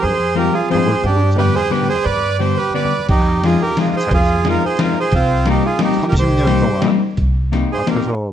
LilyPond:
<<
  \new Staff \with { instrumentName = "Bandoneon" } { \time 3/4 \key c \minor \tempo 4 = 177 <aes' c''>4 <g' bes'>8 <f' aes'>8 <aes' c''>4 | <d' g'>4 <g' b'>8 <aes' c''>8 <g' b'>8 <aes' c''>8 | <b' d''>4 <g' c''>8 <g' b'>8 <b' d''>4 | <ees' g'>4 <f' aes'>8 <g' bes'>8 <f' aes'>8 <aes' c''>8 |
<f' aes'>4 <f' bes'>8 <aes' c''>8 <f' bes'>8 <aes' c''>8 | <c' f'>4 <ees' g'>8 <f' aes'>8 <ees' g'>8. <g' bes'>16 | <g' c''>2 r4 | r4. <aes' c''>8 <g' bes'>8. r16 | }
  \new Staff \with { instrumentName = "Hollow-body jazz guitar" } { \time 3/4 \key c \minor r4 <f g aes c' f'>8 r8 <f g aes c' f'>8 r8 | r4 <d g b d' g'>8 r8 <d g b d' g'>8 r8 | r4 <d g b d' g'>8 r8 <d g b d' g'>8 r8 | r4 <f aes c' ees' f'>8 r8 <f aes c' ees' f'>8 r8 |
r4 <f aes c' ees' f'>8 r8 <f aes c' ees' f'>8 r8 | r4 <g bes c' ees' g'>8 r8 <g bes c' ees' g'>8 r8 | r4 <g bes c' ees' g'>8 r8 <g bes c' ees' g'>8 r8 | r4 <bes c' ees' g'>8 r8 <bes c' ees' g'>8 r8 | }
  \new Staff \with { instrumentName = "Upright bass" } { \clef bass \time 3/4 \key c \minor f,2 r4 | g,2 r4 | g,2 r4 | f,2 r4 |
f,2 r4 | c,2 r4 | c,2 r4 | c,2 r4 | }
  \new DrumStaff \with { instrumentName = "Drums" } \drummode { \time 3/4 r4 r4 r4 | r4 r4 r4 | r4 r4 r4 | <bd cymr>4 <cymr sn>4 <cymr sn>4 |
<bd cymr>4 <cymr sn>4 <cymr sn>4 | <bd cymr>4 <cymr sn>4 <cymr sn>4 | <bd cymr>4 <cymr sn>4 <cymr sn>4 | <hh bd>4 <hh sn>4 <hh sn>4 | }
>>